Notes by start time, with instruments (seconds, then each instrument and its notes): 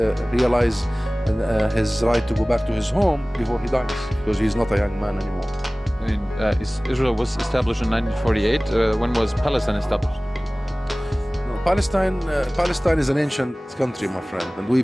Already playing: 808-style bass G#1, accordion D#3 G#3 B3 F#4, harp G#4
0.17 closed hi-hat
0.38 harp B4, clap, closed hi-hat
0.61 808-style bass G#1, kick, closed hi-hat
0.83 808-style bass G#1, closed hi-hat
1.05 harp C#5
1.27 808-style bass G#1, accordion G#4, kick, closed hi-hat
1.60 cross-stick
1.70 closed hi-hat
1.92 closed hi-hat
2.14 808-style bass B1, clap, closed hi-hat
2.36 808-style bass G#1, harp D#5, kick, closed hi-hat
2.58 closed hi-hat
3.02 808-style bass F#1, accordion C#3 F#3 F#4, kick, closed hi-hat
3.35 cross-stick
3.45 closed hi-hat
3.67 closed hi-hat
3.89 harp G#4, clap, closed hi-hat
4.11 808-style bass F#1, kick, closed hi-hat
4.33 808-style bass F#1, closed hi-hat
4.55 harp A#4
4.77 808-style bass F#1, kick, closed hi-hat
5.21 closed hi-hat
5.42 closed hi-hat, open hi-hat
5.48 closed hi-hat
5.54 closed hi-hat
5.59 closed hi-hat
5.65 clap, closed hi-hat
5.86 808-style bass F#1, kick, closed hi-hat
6.08 808-style bass F#1, kick, closed hi-hat
6.30 harp G#4
6.52 808-style bass G#1, accordion D#3 B3, kick, closed hi-hat
6.85 cross-stick
6.96 closed hi-hat
7.18 closed hi-hat
7.39 harp B4, clap, closed hi-hat
7.62 808-style bass G#1, kick, closed hi-hat
7.84 808-style bass G#1, closed hi-hat
8.06 harp C#5
8.27 808-style bass G#1, accordion G#4, kick, closed hi-hat
8.61 cross-stick
8.71 closed hi-hat
8.93 closed hi-hat
9.15 808-style bass B1, clap, closed hi-hat
9.37 808-style bass G#1, harp D#5, kick, closed hi-hat
9.59 closed hi-hat
10.03 808-style bass F#1, accordion C#3 F#3 G#3 F#4, kick, closed hi-hat
10.36 cross-stick
10.46 closed hi-hat
10.68 closed hi-hat
10.90 harp G#4, clap, closed hi-hat
11.12 808-style bass F#1, kick, closed hi-hat
11.34 808-style bass F#1, closed hi-hat
11.56 harp A#4
11.78 808-style bass F#1, kick, closed hi-hat
12.21 closed hi-hat
12.43 closed hi-hat, open hi-hat
12.49 closed hi-hat
12.54 closed hi-hat
12.60 closed hi-hat
12.65 clap, closed hi-hat
12.87 808-style bass F#1, kick, closed hi-hat
13.31 harp G#4
13.53 accordion D#3 G#3 B3 F#4
14.40 harp B4, clap